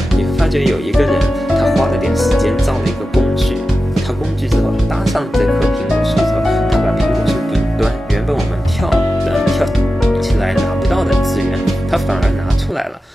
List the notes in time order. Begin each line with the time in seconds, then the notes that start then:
Already playing: F#3 B3 C#4 D4 B4 C#5
0.11 F#1 F#3 A#3 C#4, kick, closed hi-hat
0.38 F#1, kick, closed hi-hat
0.66 snare, closed hi-hat
0.93 F#1 D4 D5, kick, closed hi-hat
1.08 C#4 C#5
1.21 kick, closed hi-hat
1.49 F#1 E4 E5, closed hi-hat
1.64 D4 D5
1.76 F#1 C#4 C#5, snare, closed hi-hat
2.03 E1 A#3 A#4, closed hi-hat
2.19 B3 B4
2.31 F#1 C#4 C#5, kick, closed hi-hat
2.59 F#1, kick, closed hi-hat
2.72 snare
2.86 snare, closed hi-hat
3.14 F#1 F#3 A#3 C#4, kick, closed hi-hat
3.41 kick, closed hi-hat
3.56 closed hi-hat
3.69 F#1, kick, closed hi-hat
3.96 F#1, snare, closed hi-hat
4.24 G1, closed hi-hat
4.51 A1 E3 A3 C#4, kick, closed hi-hat
4.79 A1, kick, closed hi-hat
4.93 closed hi-hat
5.06 snare, closed hi-hat
5.34 A1 B3 B4, kick, closed hi-hat
5.48 C#4 C#5
5.62 C#4 C#5, kick, closed hi-hat
5.76 closed hi-hat
5.89 A1 D#4 D#5, closed hi-hat
6.17 A1 E4 E5, snare, closed hi-hat
6.43 G#1 F#4 F#5, closed hi-hat
6.72 A1 E3 A3 C#4 E4 E5, kick, closed hi-hat
7.00 A1 D#4 D#5, kick, closed hi-hat
7.13 snare
7.28 C#4 C#5, snare, closed hi-hat
7.55 A1, kick, closed hi-hat
7.83 kick, closed hi-hat
8.10 A1, kick, closed hi-hat
8.37 A1, snare
8.65 E1, mid tom
8.79 floor tom
8.92 F#1 F#3 A#3 C#4 E4 E5, kick, crash
9.20 closed hi-hat
9.33 D4 D5, snare
9.46 F#1 C#4 C#5, snare, closed hi-hat
9.75 F#1 F#3 A#3 C#4, kick, closed hi-hat
10.00 F#1 A#3 A#4, kick, closed hi-hat
10.30 F#1, kick, closed hi-hat
10.55 F#1 C#4 C#5, snare, closed hi-hat
10.85 E1, kick, closed hi-hat
11.10 F#1 F#3 A#3 C#4 C#5, kick, closed hi-hat
11.40 closed hi-hat
11.54 snare
11.67 F#1, snare, closed hi-hat
11.95 F#1, closed hi-hat
12.10 closed hi-hat
12.23 F#1, kick, closed hi-hat
12.50 F#1, kick, closed hi-hat